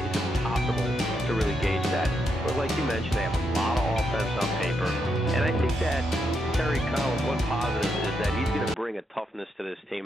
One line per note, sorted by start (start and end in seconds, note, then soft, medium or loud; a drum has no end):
0.00 0.32 F#2 loud
0.00 0.33 F#3 medium
0.00 0.33 C#4 medium
0.00 0.33 F#4 loud
0.14 snare loud
0.14 ride loud
0.34 0.54 B1 medium
0.34 0.54 B2 medium
0.34 0.55 F#3 loud
0.34 0.55 B3 loud
0.34 kick loud
0.34 ride medium
0.55 0.95 B1 medium
0.55 0.98 B2 medium
0.55 0.98 F#3 medium
0.55 0.98 B3 loud
0.55 0.70 G5 loud
0.55 kick medium
0.55 ride medium
0.72 0.85 D5 medium
0.78 ride medium
0.85 0.99 B4 medium
0.97 1.18 A1 medium
0.97 1.19 A2 medium
0.97 1.20 E3 medium
0.97 1.20 A3 medium
0.97 1.13 G5 medium
0.97 snare loud
0.97 ride medium
1.14 1.27 D5 medium
1.19 1.39 B1 medium
1.19 1.37 B2 medium
1.19 1.37 F#3 medium
1.19 ride medium
1.26 1.40 B4 medium
1.40 1.61 D2 medium
1.40 1.61 D3 loud
1.40 1.62 A3 loud
1.40 1.62 D4 loud
1.40 2.65 C#5 loud
1.40 kick loud
1.40 ride medium
1.61 2.02 F#2 medium
1.61 2.04 F#3 medium
1.61 2.05 C#4 medium
1.61 2.05 F#4 medium
1.61 kick medium
1.61 ride medium
1.83 snare loud
1.83 ride medium
2.04 2.25 B1 medium
2.04 2.26 B2 medium
2.04 2.26 F#3 medium
2.04 2.26 B3 loud
2.04 kick loud
2.04 ride medium
2.26 2.66 E1 medium
2.26 2.69 E2 medium
2.26 2.68 B2 medium
2.26 2.69 E3 loud
2.26 kick loud
2.26 ride medium
2.48 ride medium
2.68 2.89 D2 medium
2.68 2.90 D3 medium
2.68 2.90 A3 medium
2.68 2.90 D4 loud
2.68 snare loud
2.68 ride medium
2.90 3.10 E1 medium
2.90 3.08 E2 medium
2.90 3.08 B2 medium
2.90 ride medium
3.11 3.32 C2 medium
3.11 3.32 C3 medium
3.11 3.33 G3 loud
3.11 3.33 C4 loud
3.11 kick loud
3.11 ride medium
3.33 3.74 E2 medium
3.33 3.75 E3 medium
3.33 3.76 B3 loud
3.33 3.76 E4 loud
3.33 kick loud
3.33 ride medium
3.55 snare loud
3.55 ride loud
3.76 3.97 A1 medium
3.76 3.97 A2 loud
3.76 3.97 E3 medium
3.76 3.98 A3 loud
3.76 kick loud
3.76 ride medium
3.97 4.38 B1 medium
3.97 4.41 B2 medium
3.97 4.41 F#3 medium
3.97 4.41 B3 medium
3.97 4.11 G5 loud
3.97 kick medium
3.97 ride medium
4.11 4.26 D5 loud
4.20 ride medium
4.26 4.40 B4 medium
4.40 4.61 A1 medium
4.40 4.62 A2 loud
4.40 4.62 E3 medium
4.40 4.62 A3 medium
4.40 4.54 G5 medium
4.40 snare loud
4.40 ride loud
4.54 4.68 D5 medium
4.62 4.82 B1 medium
4.62 4.79 B2 medium
4.62 4.80 F#3 medium
4.62 ride medium
4.68 4.81 B4 medium
4.82 5.03 D2 medium
4.82 5.03 D3 medium
4.82 5.04 A3 medium
4.82 5.04 D4 loud
4.82 5.66 B4 loud
4.82 snare medium
4.95 high tom medium
5.04 5.24 F#2 medium
5.04 5.25 F#3 medium
5.04 5.25 C#4 medium
5.04 5.26 F#4 loud
5.04 mid tom medium
5.16 mid tom medium
5.25 5.65 E2 medium
5.25 5.68 E3 medium
5.25 5.68 B3 loud
5.25 5.68 E4 loud
5.25 snare medium
5.37 mid tom medium
5.48 floor tom loud
5.59 floor tom medium
5.69 5.88 E1 medium
5.69 5.88 E2 medium
5.69 5.88 B2 medium
5.69 kick medium
5.69 crash medium
5.89 6.09 G#1 medium
5.89 6.09 E2 medium
5.89 6.09 B2 medium
5.89 ride medium
6.12 6.49 E1 medium
6.12 6.31 E2 medium
6.12 6.31 C#3 medium
6.12 6.33 E4 medium
6.12 snare loud
6.12 ride medium
6.33 6.53 E2 medium
6.33 6.53 B2 medium
6.33 6.55 G4 medium
6.33 ride medium
6.54 6.73 B1 medium
6.54 6.74 E2 medium
6.54 6.74 D3 medium
6.54 6.75 B4 medium
6.54 kick loud
6.54 ride medium
6.75 6.94 D2 medium
6.75 6.95 E2 medium
6.75 6.96 D3 medium
6.75 7.39 D5 medium
6.75 kick medium
6.75 ride medium
6.96 7.16 B1 medium
6.96 7.17 E2 medium
6.96 7.17 C#3 medium
6.96 snare loud
6.96 ride loud
7.18 7.37 D2 medium
7.18 7.38 E2 medium
7.18 7.38 B2 medium
7.18 ride medium
7.39 7.59 A1 medium
7.39 7.59 A2 medium
7.39 7.60 E3 medium
7.39 kick loud
7.39 ride medium
7.61 7.80 C#2 medium
7.61 7.81 A2 medium
7.61 7.81 E3 medium
7.61 7.83 B4 medium
7.61 ride medium
7.82 8.20 A1 medium
7.82 8.03 A2 medium
7.82 8.03 F#3 medium
7.82 8.04 E5 medium
7.82 snare loud
7.82 ride medium
8.04 8.24 A2 medium
8.04 8.24 E3 medium
8.04 8.26 B4 medium
8.04 ride medium
8.24 8.44 E2 medium
8.24 8.44 A2 medium
8.24 8.45 G3 medium
8.24 kick loud
8.24 ride medium
8.28 8.74 A4 medium
8.46 8.65 G2 medium
8.46 8.65 A2 medium
8.46 8.66 G3 medium
8.46 kick medium
8.46 ride medium
8.67 8.74 E2 medium
8.67 8.74 A2 medium
8.67 8.74 F#3 medium
8.67 snare loud
8.67 ride medium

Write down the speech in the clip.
It's impossible to really gauge that. But like you mentioned, they have a lot of offense on paper, and I think that Terry Collins, one positive is that he's going to bring a toughness to this team,